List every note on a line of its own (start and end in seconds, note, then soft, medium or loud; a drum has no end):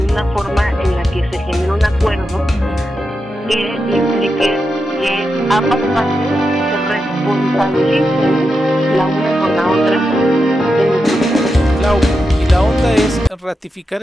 0.09 0.33 A#1 medium
0.09 0.81 A#2 medium
0.09 2.94 F3 medium
0.09 1.99 A#3 medium
0.09 0.32 C#4 medium
0.09 1.99 C#4 medium
0.09 0.32 F4 medium
0.09 1.99 G#4 medium
0.09 0.32 G#4 medium
0.09 0.32 A#4 medium
0.09 kick medium
0.09 closed hi-hat medium
0.37 0.54 C2 medium
0.37 closed hi-hat medium
0.48 0.59 C#4 medium
0.48 0.59 F4 medium
0.48 0.59 G#4 medium
0.48 0.59 C#5 medium
0.57 0.81 C#2 medium
0.57 kick medium
0.57 cross-stick medium
0.57 closed hi-hat medium
0.72 1.25 C#4 medium
0.72 1.25 F4 medium
0.72 1.25 G#4 medium
0.72 0.78 C5 medium
0.78 1.28 C#5 medium
0.85 1.02 C2 medium
0.85 kick medium
0.85 closed hi-hat medium
1.05 1.29 A#1 medium
1.05 kick loud
1.05 closed hi-hat medium
1.33 1.50 C#2 medium
1.33 1.53 D#5 soft
1.33 1.52 G#5 medium
1.33 closed hi-hat medium
1.53 1.77 D#2 medium
1.53 1.80 C5 soft
1.53 1.80 F5 medium
1.53 cross-stick medium
1.53 closed hi-hat medium
1.81 1.98 C#2 medium
1.81 1.99 G#4 soft
1.81 2.00 C#5 medium
1.81 kick medium
1.81 closed hi-hat medium
2.00 2.25 G#1 medium
2.00 2.73 G#2 medium
2.00 3.91 G#3 medium
2.00 2.24 C#4 medium
2.00 2.96 C#4 medium
2.00 2.24 F4 medium
2.00 2.24 G#4 medium
2.00 2.96 G#4 medium
2.00 2.24 C#5 medium
2.00 kick medium
2.00 closed hi-hat medium
2.29 2.46 D#2 medium
2.29 closed hi-hat medium
2.38 2.50 C#4 medium
2.38 2.50 F4 medium
2.38 2.50 G#4 medium
2.38 2.50 C#5 medium
2.49 2.73 C#2 medium
2.49 kick medium
2.49 cross-stick medium
2.49 closed hi-hat medium
2.62 2.96 C#4 medium
2.62 2.69 D#4 medium
2.62 2.95 G#4 medium
2.62 2.95 C5 medium
2.68 2.99 F4 medium
2.77 2.94 C2 medium
2.77 closed hi-hat medium
2.97 3.69 A#2 medium
2.97 3.92 D3 medium
2.97 3.92 C4 soft
2.97 3.77 D4 medium
2.97 3.44 G4 medium
2.97 3.43 G#4 medium
2.97 3.45 C5 medium
2.97 3.91 G5 medium
3.26 3.44 G#3 medium
3.44 3.72 A#3 medium
3.44 3.71 G#4 soft
3.44 3.71 D5 medium
3.72 4.64 D3 medium
3.72 4.64 G3 medium
3.72 4.64 A#3 medium
3.72 3.91 G4 soft
3.72 4.18 C5 medium
3.92 4.64 D3 medium
3.92 4.22 D4 medium
3.92 4.22 D#4 medium
3.92 5.81 F4 medium
3.92 4.22 F4 medium
3.92 5.81 G4 medium
3.92 4.22 G4 medium
3.92 4.22 A#4 medium
3.92 7.69 D5 medium
3.92 5.81 F5 medium
4.40 4.93 D4 medium
4.40 4.93 D#4 medium
4.40 4.93 F4 medium
4.40 4.93 G4 medium
4.40 4.93 C5 loud
4.88 5.80 F3 medium
4.88 5.35 G3 medium
4.88 5.32 C4 medium
5.35 5.80 D3 medium
5.35 5.80 G3 medium
5.35 5.83 A#3 medium
5.63 5.74 D4 medium
5.63 5.74 D#4 medium
5.63 5.74 F4 medium
5.63 5.74 G4 medium
5.63 5.74 C5 medium
5.82 6.54 G2 medium
5.82 6.75 D3 medium
5.82 6.30 F3 medium
5.82 6.13 B3 medium
5.82 6.30 B3 loud
5.82 6.13 D4 medium
5.82 7.71 F4 medium
5.82 6.13 F4 medium
5.82 6.13 G4 medium
5.82 6.13 B4 medium
5.82 7.72 B4 medium
5.82 7.71 G5 medium
6.30 7.06 F3 medium
6.30 6.84 B3 medium
6.30 7.04 B3 medium
6.30 7.06 D4 loud
6.30 6.84 D4 medium
6.30 6.84 F4 medium
6.30 6.84 G4 medium
6.30 6.84 D5 medium
7.06 7.70 D3 medium
7.06 7.70 F3 medium
7.06 7.73 B3 loud
7.54 7.65 B3 medium
7.54 7.65 D4 medium
7.54 7.65 F4 medium
7.54 7.65 G4 medium
7.54 7.65 D5 medium
7.73 8.45 C3 medium
7.73 8.49 D#3 medium
7.73 8.49 G3 medium
7.73 8.04 A#3 medium
7.73 8.47 C4 loud
7.73 8.04 C4 medium
7.73 8.04 D#4 medium
7.73 8.04 G4 medium
7.73 10.57 G4 medium
7.73 8.04 A#4 medium
7.73 9.63 C5 medium
7.73 13.27 D#5 medium
7.73 9.63 A#5 medium
8.22 8.75 A#3 medium
8.22 8.75 C4 medium
8.22 8.75 D#4 medium
8.22 8.75 G4 medium
8.22 8.75 C5 medium
8.48 9.41 D#3 medium
8.48 9.16 G3 medium
8.48 9.12 C4 loud
9.15 9.61 G3 medium
9.15 9.61 A#3 medium
9.15 9.63 D#4 loud
9.45 9.56 A#3 medium
9.45 9.56 C4 medium
9.45 9.55 D#4 medium
9.45 9.55 G4 medium
9.45 9.56 C5 medium
9.64 10.36 A#2 medium
9.64 9.94 G3 medium
9.64 10.12 G3 medium
9.64 9.94 A#3 medium
9.64 10.59 A#3 medium
9.64 10.56 A#3 medium
9.64 9.94 D#4 medium
9.64 9.90 D#4 loud
9.64 9.94 G4 medium
9.64 9.94 A#4 medium
9.64 10.58 A#4 medium
9.64 10.58 A#5 medium
9.92 10.12 D4 loud
10.12 10.57 D#3 medium
10.12 10.60 G3 medium
10.12 10.57 G3 medium
10.12 10.59 A#3 medium
10.12 10.59 C4 loud
10.12 10.59 D#4 medium
10.12 10.60 G4 medium
10.12 10.19 A4 medium
10.18 10.63 A#4 medium
10.59 11.31 A#2 medium
10.59 11.08 D#3 medium
10.59 11.07 F3 medium
10.59 10.87 A#3 loud
10.59 11.19 A#3 medium
10.59 11.19 D#4 medium
10.59 11.19 F4 medium
10.59 11.54 G#4 medium
10.59 11.19 G#4 medium
10.59 10.66 A4 medium
10.59 11.52 F5 medium
10.59 11.54 A#5 medium
10.66 11.22 A#4 medium
10.86 11.07 G#3 medium
11.07 11.52 D#3 medium
11.07 11.52 F3 medium
11.07 11.53 A#3 loud
11.07 snare medium
11.21 snare medium
11.35 11.46 A#3 medium
11.35 11.46 D#4 medium
11.35 11.46 F4 medium
11.35 11.46 G#4 medium
11.35 11.46 C5 medium
11.35 snare loud
11.45 snare medium
11.53 11.95 C#2 loud
11.53 12.27 C#3 medium
11.53 12.46 D#3 medium
11.53 12.46 F3 medium
11.53 12.26 A#3 medium
11.53 11.85 C#4 medium
11.53 11.85 D#4 medium
11.53 11.85 F4 medium
11.53 13.27 G4 medium
11.53 11.85 G4 medium
11.53 11.85 C5 medium
11.53 13.27 F5 medium
11.53 13.27 C6 medium
11.53 kick loud
11.53 ride medium
11.53 tambourine medium
11.83 ride medium
11.83 tambourine medium
12.03 12.43 G#1 medium
12.03 12.56 C#4 medium
12.03 12.56 D#4 medium
12.03 12.56 F4 medium
12.03 12.56 G4 medium
12.03 12.09 D5 medium
12.03 kick loud
12.03 snare loud
12.03 clap medium
12.03 ride medium
12.03 tambourine medium
12.09 12.59 D#5 medium
12.30 kick medium
12.30 ride medium
12.30 tambourine medium
12.49 12.74 C2 loud
12.49 13.25 D#3 medium
12.49 13.27 F3 medium
12.49 12.94 C4 medium
12.49 kick loud
12.49 clap medium
12.49 ride medium
12.49 tambourine medium
12.78 12.94 A#1 loud
12.78 ride soft
12.78 tambourine medium
12.97 13.27 A1 medium
12.97 13.26 A#3 medium
12.97 snare loud
12.97 clap loud
12.97 ride medium
12.97 tambourine loud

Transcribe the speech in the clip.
una forma en la que se genere un acuerdo que implique que ambas partes se responsabilicen la una con la otra en estos temas. Clau, y la onda es ratificar